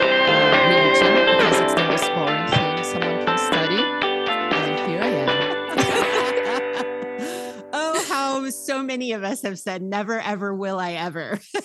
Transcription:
<<
  \new Staff \with { instrumentName = "Lead electric guitar" } { \time 4/4 \key g \mixolydian \tempo 4 = 120 c''2. r4 | r1 | r1 | r1 |
r1 | }
  \new Staff \with { instrumentName = "Synth keys" } { \time 4/4 \key g \mixolydian <d' e' g' c''>8 r8 <d' e' g' d''>8 r8 <d' e' g' c''>8 r8 <d' e' g' c''>8 r8 | r1 | r1 | r1 |
r1 | }
  \new Staff \with { instrumentName = "Clean electric guitar" } { \time 4/4 \key g \mixolydian <c' g'>8 <a f'>8 <c' g'>4. <c' a'>4 <b g'>8 | <b g'>8 <a f'>8 <b g'>4. <c' a'>8 <d' b'>8 <d' b'>8 | <b g'>8 <a f'>8 <b g'>4. <d' b'>4 <b g'>8 | b2. r4 |
r1 | }
  \new Staff \with { instrumentName = "Steel-string acoustic guitar" } { \clef bass \time 4/4 \key g \mixolydian <e g d' e'>8. <c e g d' e'>8. <e g d' e'>8 <c e g d' e'>4 <c e g d' e'>8 <e g d' e'>8 | <d g b d'>8. <g b d'>8 <g, d g b d'>8. <g, d g b d'>8 <d g b d'>8. <g b d'>8. | <d g b d'>8. <g b d'>8 <g, d g b d'>8. <g, d g b d'>8 <d g b d'>8. <g b d'>8. | <g, d g b d'>1~ |
<g, d g b d'>1 | }
  \new Staff \with { instrumentName = "Tine electric piano" } { \clef bass \time 4/4 \key g \mixolydian c,8 c,8 c,8 c,8 c,8 c,8 c,8 f,8 | g,8 r16 g,16 g,8 g,8 g,8 g,8 g,8 f,8 | g,8 r16 g,16 g,8 g,8 g,8 g,8 g,8 f,8 | g,1~ |
g,1 | }
  \new DrumStaff \with { instrumentName = "Drums" } \drummode { \time 4/4 <bd cymr>8 <bd cymr>8 <cymr sn>8 cymr8 <bd sn>16 sn8 sn16 sn8 sn16 sn16 | <hh bd>8 hh8 <hh sn>8 hh8 <hh bd>8 <hh bd>8 <hh sn>8 hh8 | <hh bd>8 <hh bd>8 <hh sn>8 hh8 <bd sn>8 sn16 sn16 r8 sn16 sn16 | <cymc sn tomfh>4 r4 r4 r4 |
r4 r4 r4 r4 | }
>>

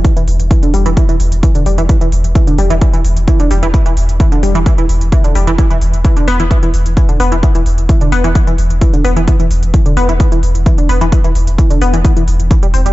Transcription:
<<
  \new Staff \with { instrumentName = "Synth arpeggio sound" } { \clef bass \time 4/4 \key e \minor \tempo 4 = 130 e16 e16 r8 e16 d16 g16 e16 e16 e16 r8 e16 d16 g16 e16 | e16 e16 r8 e16 d16 g16 e16 e16 e16 r8 e16 d16 g16 e16 | e16 e16 r8 e16 d16 g16 e16 e16 e16 r8 e16 d16 g16 e16 | e16 e16 r8 e16 d16 b16 e16 e16 e16 r8 e16 d16 b16 e16 |
e16 e16 r8 e16 d16 b16 e16 e16 e16 r8 e16 d16 b16 e16 | e16 e16 r8 e16 d16 b16 e16 e16 e16 r8 e16 d16 b16 e16 | e16 e16 r8 e16 d16 b16 e16 e16 e16 r8 e16 g16 c'16 g16 | }
  \new Staff \with { instrumentName = "Sub bass" } { \clef bass \time 4/4 \key e \minor r16 e,,16 e,,16 e,,16 r16 e,,16 e,,16 e,,16 r16 e,,16 e,,16 e,,16 r16 e,,16 e,,16 e,,16 | r16 e,,16 e,,16 e,,16 r16 e,,16 e,,16 e,,16 r16 e,,16 e,,16 e,,16 r16 e,,16 e,,16 e,,16 | r16 e,,16 e,,16 e,,16 r16 e,,16 e,,16 e,,16 r16 e,,16 e,,16 e,,16 r16 e,,16 e,,16 e,,16 | r16 e,,16 e,,16 e,,16 r16 e,,16 e,,16 e,,16 r16 e,,16 e,,16 e,,16 r16 e,,16 e,,16 e,,16 |
r16 e,,16 e,,16 e,,16 r16 e,,16 e,,16 e,,16 r16 e,,16 e,,16 e,,16 r16 e,,16 e,,16 e,,16 | r16 e,,16 e,,16 e,,16 r16 e,,16 e,,16 e,,16 r16 e,,16 e,,16 e,,16 r16 e,,16 e,,16 e,,16 | r16 e,,16 e,,16 e,,16 r16 e,,16 e,,16 e,,16 r16 e,,16 e,,16 e,,16 r16 e,,16 e,,16 e,,16 | }
  \new DrumStaff \with { instrumentName = "Drums" } \drummode { \time 4/4 <hh bd>16 hh16 hho16 hh16 <hh bd>16 hh16 hho16 hh16 <hh bd>16 hh16 hho16 hh16 <hh bd>16 hh16 hho16 hh16 | <hh bd>16 hh16 hho16 hh16 <hh bd>16 hh16 hho16 hh16 <hh bd>16 hh16 hho16 hh16 <hh bd>16 hh16 hho16 hh16 | <hh bd>16 hh16 hho16 hh16 <hh bd>16 hh16 hho16 hh16 <hh bd>16 hh16 hho16 hh16 <hh bd>16 hh16 hho16 hh16 | <hh bd>16 hh16 hho16 hh16 <hh bd>16 hh16 hho16 hh16 <hh bd>16 hh16 hho16 hh16 <hh bd>16 hh16 hho16 hh16 |
<hh bd>16 hh16 hho16 hh16 <hh bd>16 hh16 hho16 hh16 <hh bd>16 hh16 hho16 hh16 <hh bd>16 hh16 hho16 hh16 | <hh bd>16 hh16 hho16 hh16 <hh bd>16 hh16 hho16 hh16 <hh bd>16 hh16 hho16 hh16 <hh bd>16 hh16 hho16 hh16 | <hh bd>16 hh16 hho16 hh16 <hh bd>16 hh16 hho16 hh16 <hh bd>16 hh16 hho16 hh16 <hh bd>16 hh16 hho16 hh16 | }
>>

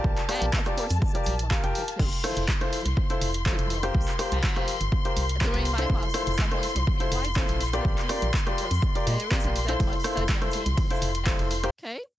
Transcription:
<<
  \new Staff \with { instrumentName = "String section" } { \time 4/4 \key f \major \tempo 4 = 123 a''1 | c'''1~ | c'''1~ | c'''1~ |
c'''1~ | c'''1 | }
  \new Staff \with { instrumentName = "Upright piano" } { \time 4/4 \key f \major <f' g' bes' d''>16 r16 <f' g' bes' d''>16 r8 <f' g' bes' d''>16 r8. <f' g' bes' d''>16 r8 <f' g' bes' f''>16 <f' g' bes' g''>16 r8 | r8 <e' f' a' c''>16 r8 <e' f' a' c''>16 r8. <e' f' a' c''>16 r8 <e' f' a' c''>8 r16 <f' g' bes' c''>16~ | <f' g' bes' c''>16 r16 <f' g' bes' c''>16 r8 <f' g' bes' c''>16 r8. <f' g' bes' c''>16 r8 <f' g' bes' c''>8 r16 <e' f' a' c''>16~ | <e' f' a' c''>16 r16 <e' f' a' c''>16 r8 <e' f' a' c''>16 r8. <e' f' a' c''>16 r8 <e' f' a' c''>8 r16 <f' g' bes' d''>16~ |
<f' g' bes' d''>16 r16 <f' g' bes' d''>16 r8 <f' g' bes' d''>16 r8. <f' g' bes' d''>16 r8 <f' g' bes' d''>8 r16 <e' f' a' c''>16~ | <e' f' a' c''>16 r16 <e' f' a' c''>16 r8 <e' f' a' c''>16 r8. <e' f' a' c''>16 r8 <e' f' a' c''>8 r16 <f' g' bes' c''>16 | }
  \new Staff \with { instrumentName = "FM bass" } { \clef bass \time 4/4 \key f \major bes,,16 r8 bes,,16 r8. f,16 r8 bes,,8. f,,16 r8 | f,,16 r8 f,,16 r8. c,16 r8 f,,8. f,,8. | c,16 r8 c,16 r8. g,,16 r8 c,8. c,8. | f,,16 r8 f,,16 r8. c,16 r8 f,,8. bes,,8. |
bes,,16 r8 bes,,16 r8. f,16 r8 bes,16 r8 bes,,8. | f,,16 r8 f,,16 r8. c,16 r8 f,,8. f,,8. | }
  \new DrumStaff \with { instrumentName = "Drums" } \drummode { \time 4/4 bd16 <hc hh>16 <hho ss>16 hh16 <hc bd>16 <hh ss>16 hho16 hh16 bd16 hh16 hho16 hh16 <hc bd>16 hh16 hho16 hh16 | <cymc bd>16 hh16 <hho ss>16 hh16 <hc bd>16 <hh ss>16 hho16 hh16 bd16 hh16 hho16 hh16 <hc bd>16 hh16 hho16 <hh ss>16 | bd16 <hc hh>16 <hho ss>16 hh16 <hc bd>16 <hh ss>16 hho16 hh16 bd16 hh16 hho16 hh16 <hc bd>16 hh16 hho16 hh16 | bd16 hh16 <hho ss>16 hh16 <hc bd>16 <hh ss>16 hho16 hh16 bd16 hh16 hho16 hh16 <hc bd>16 hh16 hho16 <hh ss>16 |
bd16 <hc hh>16 <hho ss>16 hh16 <hc bd>16 <hh ss>16 hho16 hh16 bd16 hh16 hho16 hh16 <hc bd>16 hh16 hho16 hh16 | <bd cymr>16 hh16 <hho ss>16 hh16 <hc bd cymr>16 <hh ss>16 hho16 hh16 <bd cymr>16 hh16 hho16 hh16 <hc bd cymr>16 hh16 hho16 <hh ss>16 | }
>>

